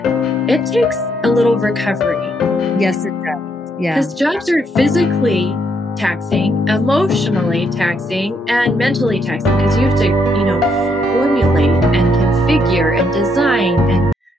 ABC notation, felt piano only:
X:1
M:6/8
L:1/8
Q:3/8=51
K:Gphr
V:1 name="Felt piano"
c2 e3 d | c4- c z | z6 | z6 |
d3 f2 z | e3 _d2 z |]
V:2 name="Felt piano" clef=bass
[C,G,E] z2 [C,G,E] z2 | [F,A,C]6 | [A,,E,C] z3 [A,,E,C] z | [B,,D,A,] z3 [B,,D,A,] z |
[G,=B,D]3 z2 [G,B,D] | [F,B,_D] z4 [F,B,D] |]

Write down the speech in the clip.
it takes a little recovery Yes, it does. Yeah. because jobs are physically taxing, emotionally taxing, and mentally taxing because you have to, you know, formulate and configure and design and